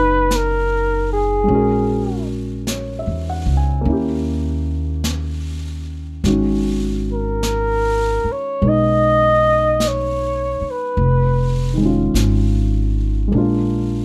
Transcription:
Already playing: F#1 G#3 C#4 D#4 F#4 B4 C#5
0.31 brush sweep, snare, hi-hat pedal
0.36 A#4
1.13 G#4
1.44 G#3 C#4
1.48 A#1 F#4, brush sweep
1.54 A#4
2.67 C#5, brush sweep, snare, hi-hat pedal
2.99 E5
3.07 E2
3.30 F#5
3.46 C#2
3.57 G#5
3.81 D#2 A#3, brush sweep
3.85 C#4 E4
3.93 G4
5.04 brush sweep, snare, hi-hat pedal
6.24 G#1 D#3 G#3 C#4 F#4, brush sweep, snare
7.13 A#4
7.43 brush sweep, snare, hi-hat pedal
8.24 muted upright bass stroke
8.32 C#5
8.61 B1 G#3 B3, brush sweep
8.65 D#4 D#5
9.80 brush sweep, snare, hi-hat pedal
9.88 C#5
10.61 muted upright bass stroke
10.71 B4
10.97 F1, brush sweep
11.74 D#3 G#3
11.82 C#4 F4
12.14 G#1, brush sweep, snare, hi-hat pedal
13.28 G#3, brush sweep
13.32 A#1 A#3 D4
13.38 F4

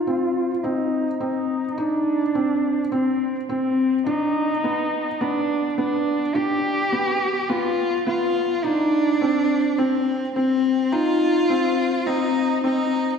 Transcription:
Already playing: F4
0.07 C4
0.63 C4 D#4
1.20 C4 D#4
1.78 D4 D#4
2.35 C4
2.92 C4
3.49 C4
4.06 D4 D#4
4.64 B3
5.21 B3 D4
5.78 B3 D4
6.35 D4 G4
6.92 B3
7.49 B3 F4
8.07 B3 F4
8.64 D4 D#4
9.21 C4
9.78 C4
10.35 C4
10.92 D#4 F4
11.50 C4
12.06 C4 D#4
12.64 C4 D#4

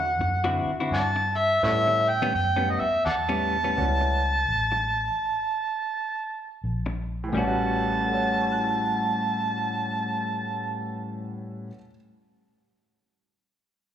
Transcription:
Already playing: E2 F#5
0.19 F#2, muted clean electric guitar stroke
0.44 D3 C4 E4 F#4
0.65 muted fingered electric bass stroke
0.80 D3 C4 E4 F#4
0.91 G2 D5 F#5 A5
1.16 muted clean electric guitar stroke
1.38 E5
1.63 A2 G3 B3 C#4 E4 A4 B4 C#5 E5
1.87 muted clean electric guitar stroke
2.09 G5
2.22 A2 G3 B3 C#4
2.35 F#2 G5, muted clean electric guitar stroke
2.57 A2 G3 B3 C#4
2.70 D#5
2.80 E5, muted fingered electric bass stroke
3.06 E2 D5 F#5 A5, muted clean electric guitar stroke
3.29 A2 G3 B3 C#4
3.64 A2 G3 B3 C#4
3.77 C#2 G3 B3 C#4 E4 F#4
4.01 muted clean electric guitar stroke
4.48 A1
4.72 muted clean electric guitar stroke
6.64 A#1
6.86 muted clean electric guitar stroke
7.24 A2
7.28 E3
7.33 A1 A2 G3 C#4 F#4 A5
7.38 B3
7.43 C#4
7.48 F#4
8.07 A4
8.14 C#5
8.22 F#5
8.31 A5
8.41 C#6
8.52 F#6
8.63 A6

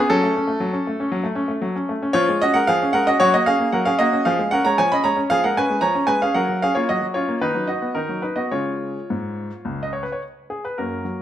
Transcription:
Already playing: G#4
0.10 F#3 C#4 A4
0.23 A3
0.36 C#4
0.47 A3
0.60 F#3
0.73 C#4
0.87 A3
1.00 C#4
1.12 F#3
1.24 A3
1.35 C#4
1.48 A3
1.62 F#3
1.76 C#4
1.89 A3
2.02 C#4
2.13 F3 F4 C#5
2.29 G#3
2.42 C#4 F#4 D#5
2.54 G#3 A#4 F#5
2.67 F3 G#4 F5
2.82 C#4
2.93 G#3 A#4 F#5
3.07 C#4 F#4 D#5
3.20 F#3 F#4 C#5
3.34 A#3 F#4 D#5
3.46 C#4 G#4 F5
3.59 A#3
3.72 F#3 A#4 F#5
3.85 C#4 G#4 F5
3.99 A#3 F#4 D#5
4.12 C#4
4.25 F3 G#4 F5
4.39 G#3
4.51 C#4 A#4 F#5
4.65 G#3 C#5 A#5
4.78 F3 C#5 G#5
4.92 C#4 D#5 B5
5.04 G#3 C#5 A#5
5.17 C#4
5.30 F3 G#4 F5
5.44 G#3 A#4 F#5
5.57 C#4 B4 G#5
5.70 G#3
5.81 F3 C#5 A#5
5.95 C#4
6.07 G#3 B4 G#5
6.22 C#4 G#4 F5
6.34 F#3 A#4 F#5
6.48 F#3
6.62 C#4 G#4 F5
6.75 A#3 F4 C#5
6.89 F#3 F#4 D#5
7.02 F#3
7.14 C#4 F4 C#5
7.28 A#3
7.41 D#3 D#4 B4
7.55 F#3
7.67 D#4 F#4 D#5
7.82 B3
7.95 D#3 D#4 A#4
8.09 F#3
8.22 D#4 B4
8.36 B3 F#4 D#5
8.51 C#3 G#3 F4 C#5
9.10 G#2
9.65 C#2
9.83 D#5
9.93 C#5
10.03 B4
10.12 C#5
10.50 G#4
10.65 B4
10.78 F#2 A#3 F#4 A#4
11.05 F#3

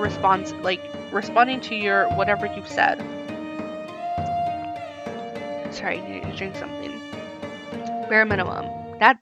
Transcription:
Already playing: D4 D5
0.05 frame drum
0.34 D#4 D#5
0.64 D4 D5
0.94 frame drum
1.23 D#4 D#5, frame drum
1.53 frame drum
1.81 F4 F5
2.11 frame drum
2.40 D#4 D#5
2.70 D4 D5
2.99 D4 D5, frame drum
3.28 D#4 D#5, frame drum
3.59 frame drum
3.88 F4 F5
4.18 frame drum
4.46 D#4
4.76 D4 D5
5.06 A#3, frame drum
5.35 D4 D5, frame drum
5.58 D#5
5.65 D5, frame drum
5.75 C5
5.84 D5
5.93 D#4 D#5
6.02 F5
6.09 D#5
6.18 F5
6.23 D#5, frame drum
6.53 D4 D5
7.13 D#4, frame drum
7.42 D4 D5, frame drum
7.71 A#3 A#4, frame drum
8.02 A3 A4
8.30 A#3 A#4, frame drum

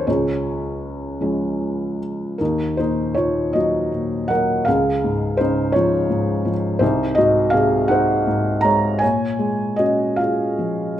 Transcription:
0.07 C#2 F4 G#4 C#5
1.21 F3 G#3 C#4
2.38 D#2 D#4 A#4
2.77 A#2 D#4 C5
3.14 D#3 F4 C#5
3.53 F#3 F#4 D#5
3.92 A#2
4.28 F#3 A#4 F#5
4.65 C#2 G#4 F5
5.04 G#2
5.37 C#3 D#4 C5
5.72 F3 F4 C#5
6.10 G#2
6.45 F3
6.79 C2 D#4 C5
7.15 G#2 F#4 D#5
7.50 C3 G#4 F5
7.88 D#4 C5 F#5
8.27 G#2
8.61 G#3 C#5 A#5
8.99 A#2 C#5 G#5
9.39 G#3
9.76 C#4 F#4 D#5
10.16 F4 G#4 F5
10.59 F3

